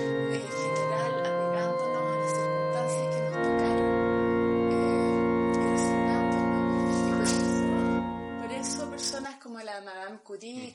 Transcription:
0, 0, Header, 1, 2, 480
1, 0, Start_track
1, 0, Key_signature, -5, "minor"
1, 0, Tempo, 1330377
1, 652, Tempo, 1526718
1, 1127, Time_signature, 4, 2, 24, 8
1, 2994, End_track
2, 0, Start_track
2, 0, Title_t, "Pipe organ"
2, 0, Program_c, 0, 19
2, 0, Note_on_c, 0, 49, 64
2, 0, Note_on_c, 0, 70, 80
2, 132, Note_off_c, 0, 49, 0
2, 132, Note_off_c, 0, 70, 0
2, 166, Note_on_c, 0, 51, 57
2, 166, Note_on_c, 0, 72, 75
2, 367, Note_off_c, 0, 51, 0
2, 402, Note_on_c, 0, 53, 62
2, 615, Note_off_c, 0, 53, 0
2, 651, Note_on_c, 0, 51, 58
2, 1114, Note_off_c, 0, 51, 0
2, 1116, Note_off_c, 0, 72, 0
2, 1124, Note_on_c, 0, 53, 42
2, 1125, Note_on_c, 0, 41, 43
2, 1126, Note_on_c, 0, 34, 52
2, 1126, Note_on_c, 0, 58, 43
2, 1126, Note_on_c, 0, 65, 49
2, 1126, Note_on_c, 0, 70, 61
2, 1127, Note_on_c, 0, 61, 44
2, 2591, Note_off_c, 0, 53, 0
2, 2592, Note_off_c, 0, 41, 0
2, 2593, Note_off_c, 0, 34, 0
2, 2593, Note_off_c, 0, 65, 0
2, 2594, Note_off_c, 0, 58, 0
2, 2594, Note_off_c, 0, 61, 0
2, 2594, Note_off_c, 0, 70, 0
2, 2994, End_track
0, 0, End_of_file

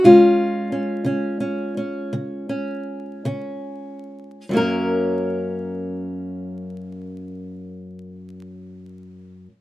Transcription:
0, 0, Header, 1, 2, 480
1, 0, Start_track
1, 0, Key_signature, 6, "major"
1, 0, Tempo, 691244
1, 26, Time_signature, 12, 3, 24, 8
1, 1467, Tempo, 767263
1, 2427, Tempo, 857143
1, 5762, End_track
2, 0, Start_track
2, 0, Title_t, "Steel-string acoustic guitar"
2, 0, Program_c, 0, 25
2, 30, Note_on_c, 0, 49, 70
2, 34, Note_on_c, 0, 65, 84
2, 36, Note_on_c, 0, 56, 49
2, 43, Note_on_c, 0, 61, 47
2, 446, Note_off_c, 0, 49, 0
2, 493, Note_off_c, 0, 61, 0
2, 501, Note_on_c, 0, 61, 43
2, 726, Note_on_c, 0, 49, 69
2, 727, Note_off_c, 0, 61, 0
2, 736, Note_on_c, 0, 61, 47
2, 966, Note_off_c, 0, 61, 0
2, 974, Note_on_c, 0, 61, 44
2, 1165, Note_off_c, 0, 49, 0
2, 1218, Note_off_c, 0, 61, 0
2, 1230, Note_on_c, 0, 61, 47
2, 1476, Note_on_c, 0, 49, 66
2, 1697, Note_off_c, 0, 61, 0
2, 1705, Note_on_c, 0, 61, 44
2, 1892, Note_off_c, 0, 49, 0
2, 2177, Note_off_c, 0, 61, 0
2, 2179, Note_on_c, 0, 49, 70
2, 2184, Note_on_c, 0, 61, 48
2, 2611, Note_off_c, 0, 49, 0
2, 2869, Note_off_c, 0, 61, 0
2, 2870, Note_off_c, 0, 56, 0
2, 2897, Note_off_c, 0, 65, 0
2, 2900, Note_on_c, 0, 42, 58
2, 2911, Note_on_c, 0, 54, 57
2, 2923, Note_on_c, 0, 58, 54
2, 2935, Note_on_c, 0, 61, 51
2, 2942, Note_on_c, 0, 70, 78
2, 5687, Note_off_c, 0, 42, 0
2, 5698, Note_off_c, 0, 54, 0
2, 5707, Note_off_c, 0, 70, 0
2, 5711, Note_off_c, 0, 58, 0
2, 5723, Note_off_c, 0, 61, 0
2, 5762, End_track
0, 0, End_of_file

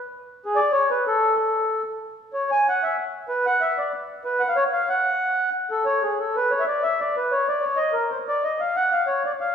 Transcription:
0, 0, Header, 1, 2, 480
1, 0, Start_track
1, 0, Key_signature, 3, "minor"
1, 0, Tempo, 321199
1, 134, Time_signature, 3, 2, 24, 8
1, 14258, End_track
2, 0, Start_track
2, 0, Title_t, "Accordion"
2, 0, Program_c, 0, 21
2, 682, Note_on_c, 0, 68, 81
2, 832, Note_on_c, 0, 74, 113
2, 900, Note_off_c, 0, 68, 0
2, 1079, Note_on_c, 0, 73, 108
2, 1081, Note_off_c, 0, 74, 0
2, 1337, Note_off_c, 0, 73, 0
2, 1354, Note_on_c, 0, 71, 87
2, 1558, Note_off_c, 0, 71, 0
2, 1601, Note_on_c, 0, 69, 102
2, 2024, Note_off_c, 0, 69, 0
2, 2047, Note_on_c, 0, 69, 73
2, 2725, Note_off_c, 0, 69, 0
2, 3488, Note_on_c, 0, 73, 75
2, 3745, Note_off_c, 0, 73, 0
2, 3757, Note_on_c, 0, 80, 111
2, 3984, Note_off_c, 0, 80, 0
2, 4016, Note_on_c, 0, 78, 90
2, 4228, Note_on_c, 0, 76, 81
2, 4247, Note_off_c, 0, 78, 0
2, 4436, Note_off_c, 0, 76, 0
2, 4910, Note_on_c, 0, 71, 81
2, 5173, Note_off_c, 0, 71, 0
2, 5176, Note_on_c, 0, 78, 120
2, 5394, Note_on_c, 0, 76, 98
2, 5410, Note_off_c, 0, 78, 0
2, 5650, Note_on_c, 0, 74, 77
2, 5654, Note_off_c, 0, 76, 0
2, 5864, Note_off_c, 0, 74, 0
2, 6343, Note_on_c, 0, 71, 74
2, 6572, Note_on_c, 0, 78, 109
2, 6605, Note_off_c, 0, 71, 0
2, 6701, Note_on_c, 0, 77, 86
2, 6707, Note_off_c, 0, 78, 0
2, 6819, Note_on_c, 0, 73, 106
2, 6828, Note_off_c, 0, 77, 0
2, 6934, Note_off_c, 0, 73, 0
2, 7062, Note_on_c, 0, 77, 92
2, 7308, Note_off_c, 0, 77, 0
2, 7312, Note_on_c, 0, 78, 103
2, 8214, Note_off_c, 0, 78, 0
2, 8530, Note_on_c, 0, 69, 80
2, 8744, Note_off_c, 0, 69, 0
2, 8746, Note_on_c, 0, 73, 91
2, 9008, Note_on_c, 0, 68, 69
2, 9010, Note_off_c, 0, 73, 0
2, 9248, Note_off_c, 0, 68, 0
2, 9255, Note_on_c, 0, 69, 60
2, 9506, Note_off_c, 0, 69, 0
2, 9508, Note_on_c, 0, 71, 91
2, 9724, Note_on_c, 0, 73, 88
2, 9738, Note_off_c, 0, 71, 0
2, 9856, Note_on_c, 0, 76, 68
2, 9917, Note_off_c, 0, 73, 0
2, 9947, Note_off_c, 0, 76, 0
2, 9973, Note_on_c, 0, 74, 76
2, 10203, Note_on_c, 0, 76, 92
2, 10213, Note_off_c, 0, 74, 0
2, 10463, Note_off_c, 0, 76, 0
2, 10467, Note_on_c, 0, 74, 81
2, 10700, Note_off_c, 0, 74, 0
2, 10708, Note_on_c, 0, 71, 77
2, 10932, Note_on_c, 0, 73, 89
2, 10954, Note_off_c, 0, 71, 0
2, 11172, Note_off_c, 0, 73, 0
2, 11175, Note_on_c, 0, 74, 85
2, 11373, Note_on_c, 0, 73, 77
2, 11427, Note_off_c, 0, 74, 0
2, 11604, Note_on_c, 0, 75, 104
2, 11632, Note_off_c, 0, 73, 0
2, 11844, Note_on_c, 0, 70, 77
2, 11882, Note_off_c, 0, 75, 0
2, 12108, Note_off_c, 0, 70, 0
2, 12114, Note_on_c, 0, 72, 62
2, 12229, Note_off_c, 0, 72, 0
2, 12378, Note_on_c, 0, 74, 99
2, 12609, Note_on_c, 0, 75, 81
2, 12613, Note_off_c, 0, 74, 0
2, 12851, Note_on_c, 0, 77, 81
2, 12863, Note_off_c, 0, 75, 0
2, 13090, Note_off_c, 0, 77, 0
2, 13098, Note_on_c, 0, 78, 111
2, 13334, Note_on_c, 0, 77, 86
2, 13348, Note_off_c, 0, 78, 0
2, 13553, Note_on_c, 0, 73, 71
2, 13573, Note_off_c, 0, 77, 0
2, 13793, Note_off_c, 0, 73, 0
2, 13831, Note_on_c, 0, 74, 77
2, 13932, Note_off_c, 0, 74, 0
2, 14052, Note_on_c, 0, 77, 85
2, 14258, Note_off_c, 0, 77, 0
2, 14258, End_track
0, 0, End_of_file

